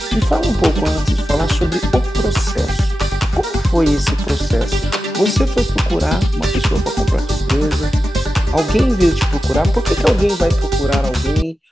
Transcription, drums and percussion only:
0.00 open hi-hat
0.11 cross-stick, closed hi-hat, tambourine
0.22 kick, closed hi-hat, tambourine
0.32 cross-stick, closed hi-hat, tambourine
0.43 open hi-hat, tambourine
0.54 closed hi-hat, tambourine
0.65 kick, cross-stick, clap, closed hi-hat, tambourine
0.75 closed hi-hat, tambourine
0.86 cross-stick, clap, open hi-hat, tambourine
0.96 closed hi-hat, tambourine
1.07 kick, closed hi-hat, tambourine
1.18 cross-stick, closed hi-hat, tambourine
1.29 open hi-hat, tambourine
1.40 cross-stick, closed hi-hat, tambourine
1.50 kick, clap, closed hi-hat, tambourine
1.61 closed hi-hat, tambourine
1.72 cross-stick, open hi-hat, tambourine
1.82 closed hi-hat, tambourine
1.93 kick, cross-stick, closed hi-hat, tambourine
2.04 closed hi-hat, tambourine
2.15 open hi-hat, tambourine
2.25 cross-stick, closed hi-hat, tambourine
2.36 kick, clap, closed hi-hat
2.47 cross-stick, closed hi-hat, tambourine
2.58 open hi-hat, tambourine
2.68 closed hi-hat, tambourine
2.79 kick, cross-stick, closed hi-hat, tambourine
2.89 closed hi-hat, tambourine
3.00 cross-stick, clap, open hi-hat, tambourine
3.11 closed hi-hat, tambourine
3.22 kick, clap, open hi-hat, tambourine
3.32 cross-stick, closed hi-hat, tambourine
3.43 open hi-hat, tambourine
3.53 cross-stick, closed hi-hat, tambourine
3.65 kick, closed hi-hat, tambourine
3.75 closed hi-hat, tambourine
3.86 cross-stick, open hi-hat, tambourine
3.97 closed hi-hat, tambourine
4.07 kick, cross-stick, clap, closed hi-hat, tambourine
4.18 closed hi-hat, tambourine
4.29 clap, open hi-hat, tambourine
4.40 cross-stick, closed hi-hat, tambourine
4.50 kick, closed hi-hat, tambourine
4.61 cross-stick, open hi-hat, tambourine
4.71 open hi-hat, tambourine
4.82 closed hi-hat, tambourine
4.93 cross-stick, clap, closed hi-hat, tambourine
5.04 closed hi-hat, tambourine
5.15 cross-stick, open hi-hat, tambourine
5.25 closed hi-hat, tambourine
5.36 kick, cross-stick, closed hi-hat, tambourine
5.47 closed hi-hat, tambourine
5.58 cross-stick, open hi-hat, tambourine
5.68 closed hi-hat, tambourine
5.79 kick, clap, closed hi-hat, tambourine
5.90 cross-stick, closed hi-hat, tambourine
6.00 open hi-hat, tambourine
6.11 cross-stick, closed hi-hat, tambourine
6.21 kick, closed hi-hat, tambourine
6.32 closed hi-hat, tambourine
6.43 cross-stick, clap, open hi-hat, tambourine
6.54 closed hi-hat, tambourine
6.64 kick, cross-stick, clap, open hi-hat, tambourine
6.75 closed hi-hat, tambourine
6.86 open hi-hat, tambourine
6.97 cross-stick, closed hi-hat, tambourine
7.07 kick, closed hi-hat, tambourine
7.18 cross-stick, closed hi-hat, tambourine
7.29 open hi-hat, tambourine
7.40 closed hi-hat, tambourine
7.50 kick, cross-stick, clap, closed hi-hat, tambourine
7.61 closed hi-hat, tambourine
7.72 cross-stick, clap, open hi-hat, tambourine
7.83 closed hi-hat, tambourine
7.93 kick, closed hi-hat, tambourine
8.04 cross-stick, closed hi-hat, tambourine
8.15 open hi-hat, tambourine
8.25 cross-stick, closed hi-hat, tambourine
8.36 kick, clap, closed hi-hat, tambourine
8.46 closed hi-hat, tambourine
8.57 cross-stick, open hi-hat, tambourine
8.68 closed hi-hat, tambourine
8.79 kick, cross-stick, closed hi-hat, tambourine
8.90 closed hi-hat, tambourine
9.00 open hi-hat, tambourine
9.11 cross-stick, closed hi-hat, tambourine
9.21 kick, clap, closed hi-hat, tambourine
9.33 cross-stick, closed hi-hat, tambourine
9.43 open hi-hat, tambourine
9.54 closed hi-hat, tambourine
9.65 kick, cross-stick, closed hi-hat, tambourine
9.75 closed hi-hat, tambourine
9.86 cross-stick, clap, open hi-hat, tambourine
9.97 closed hi-hat, tambourine
10.07 kick, clap, open hi-hat, tambourine
10.18 cross-stick, closed hi-hat, tambourine
10.29 open hi-hat, tambourine
10.39 cross-stick, closed hi-hat, tambourine
10.50 kick, closed hi-hat, tambourine
10.61 closed hi-hat, tambourine
10.72 cross-stick, open hi-hat, tambourine
10.83 closed hi-hat, tambourine
10.93 kick, cross-stick, clap, closed hi-hat, tambourine
11.04 closed hi-hat, tambourine
11.15 clap, open hi-hat, tambourine
11.25 cross-stick, closed hi-hat, tambourine
11.36 kick, closed hi-hat, tambourine

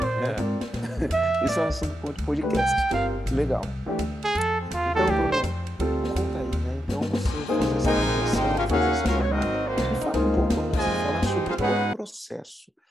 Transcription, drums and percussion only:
0.02 ride
0.25 ride
0.37 hi-hat pedal, ride
0.61 snare, ride
0.74 snare, ride
0.97 kick
1.11 hi-hat pedal, ride
1.34 ride
1.47 snare, ride
1.70 kick
1.83 hi-hat pedal, ride
2.06 ride
2.18 ride
2.54 snare, hi-hat pedal, ride
2.78 kick, ride
2.91 ride
3.27 hi-hat pedal, ride
3.63 ride
3.99 hi-hat pedal, ride
4.23 ride
4.35 ride
4.71 hi-hat pedal, ride
5.07 ride
5.44 hi-hat pedal, ride
5.67 ride
5.80 ride
6.04 snare
6.16 hi-hat pedal, ride
6.53 ride
6.89 snare, hi-hat pedal
7.01 snare
7.13 snare
7.25 kick, crash
7.61 snare, hi-hat pedal, ride
7.84 kick, crash
8.33 snare, hi-hat pedal, ride
8.57 ride
8.69 ride
9.05 snare, hi-hat pedal, ride
9.42 ride
9.77 snare, hi-hat pedal, ride
10.01 ride
10.14 snare, ride
10.37 kick
10.50 snare, hi-hat pedal, ride
10.73 kick, crash
11.22 snare, hi-hat pedal, ride
11.46 ride
11.58 ride

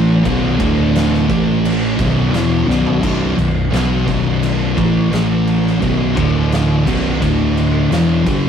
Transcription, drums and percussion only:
0.25 kick, crash
0.60 kick, crash
0.95 snare, crash
1.14 snare
1.30 kick, crash
1.65 crash
1.99 kick, crash
2.34 snare, crash
2.70 snare
2.87 floor tom
3.03 kick, crash
3.38 crash
3.73 snare, crash
4.08 kick, crash
4.43 crash
4.78 kick, crash
5.13 snare, crash
5.47 crash
5.67 snare
5.82 kick, crash
6.17 kick, crash
6.52 snare, crash
6.87 kick, crash
7.22 kick, crash
7.57 crash
7.92 snare, crash
8.27 kick, crash

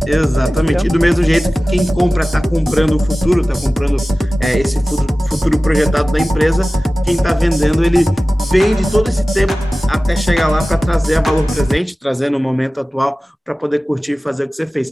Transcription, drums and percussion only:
0.01 closed hi-hat
0.12 closed hi-hat
0.23 kick, closed hi-hat
0.34 closed hi-hat
0.45 closed hi-hat
0.56 closed hi-hat
0.68 kick, closed hi-hat
0.79 closed hi-hat
0.90 closed hi-hat
1.01 closed hi-hat
1.12 kick, closed hi-hat
1.23 closed hi-hat
1.34 open hi-hat
1.45 closed hi-hat
1.56 kick, closed hi-hat
1.67 closed hi-hat
1.78 open hi-hat
1.89 closed hi-hat
2.00 kick, closed hi-hat
2.11 closed hi-hat
2.22 open hi-hat
2.33 closed hi-hat
2.44 kick, closed hi-hat
2.55 closed hi-hat
2.66 open hi-hat
2.77 closed hi-hat
2.88 kick, closed hi-hat
2.99 closed hi-hat
3.10 open hi-hat
3.21 closed hi-hat
3.32 kick, closed hi-hat
3.43 closed hi-hat
3.54 open hi-hat
3.65 closed hi-hat
3.76 kick, closed hi-hat
3.87 closed hi-hat
3.98 open hi-hat
4.09 closed hi-hat
4.20 kick, closed hi-hat
4.31 closed hi-hat
4.43 open hi-hat
4.54 closed hi-hat
4.65 kick, closed hi-hat
4.76 closed hi-hat
4.87 open hi-hat
4.98 closed hi-hat
5.09 kick, closed hi-hat
5.20 closed hi-hat
5.31 open hi-hat
5.42 closed hi-hat
5.53 kick, closed hi-hat
5.64 closed hi-hat
5.75 open hi-hat
5.86 closed hi-hat
5.97 kick, closed hi-hat
6.08 closed hi-hat
6.19 open hi-hat
6.30 closed hi-hat
6.41 kick, closed hi-hat
6.52 closed hi-hat
6.63 open hi-hat
6.74 closed hi-hat
6.85 kick, closed hi-hat
6.96 closed hi-hat
7.07 open hi-hat
7.18 closed hi-hat
7.29 kick, closed hi-hat
7.40 closed hi-hat
7.51 open hi-hat
7.62 closed hi-hat
7.73 kick, closed hi-hat
7.84 closed hi-hat
7.95 open hi-hat
8.06 closed hi-hat
8.18 kick, closed hi-hat
8.29 closed hi-hat
8.40 open hi-hat
8.51 closed hi-hat
8.62 kick, clap, closed hi-hat
8.73 closed hi-hat
8.84 open hi-hat
8.95 closed hi-hat
9.06 kick, closed hi-hat
9.17 closed hi-hat
9.28 open hi-hat
9.39 closed hi-hat
9.50 kick, clap, closed hi-hat
9.61 closed hi-hat
9.72 open hi-hat
9.83 closed hi-hat
9.94 kick, closed hi-hat
10.05 closed hi-hat
10.16 open hi-hat
10.27 closed hi-hat
10.38 kick, clap, closed hi-hat
10.49 closed hi-hat
10.60 open hi-hat
10.71 closed hi-hat
10.82 kick, closed hi-hat
10.93 closed hi-hat
11.04 open hi-hat
11.15 closed hi-hat
11.26 kick, clap, closed hi-hat
11.37 closed hi-hat
11.48 open hi-hat
11.59 closed hi-hat
11.70 kick, closed hi-hat

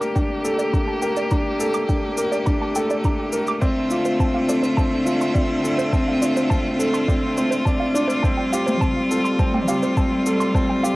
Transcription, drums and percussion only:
0.02 shaker
0.16 kick, shaker
0.45 shaker
0.59 shaker
0.74 kick, shaker
1.02 shaker
1.17 shaker
1.31 kick, shaker
1.60 shaker
1.74 shaker
1.89 kick, shaker
2.17 shaker
2.32 shaker
2.46 kick, shaker
2.75 shaker
2.90 shaker
3.04 kick, shaker
3.32 shaker
3.47 shaker
3.62 kick, shaker
3.91 shaker
4.05 shaker
4.20 kick, shaker
4.49 shaker
4.64 shaker
4.78 kick, shaker
5.07 shaker
5.21 shaker
5.35 kick, shaker
5.65 shaker
5.79 shaker
5.93 kick, shaker
6.22 shaker
6.37 shaker
6.51 kick, shaker
6.80 shaker
6.94 shaker
7.08 kick, shaker
7.37 shaker
7.52 shaker
7.66 kick, shaker
7.95 shaker
8.10 shaker
8.24 kick, shaker
8.53 shaker
8.68 mid tom, shaker
8.81 kick, shaker
9.11 shaker
9.25 shaker
9.39 kick, shaker
9.54 mid tom
9.68 shaker
9.83 shaker
9.97 kick, shaker
10.26 shaker
10.41 shaker
10.55 kick, shaker
10.85 shaker

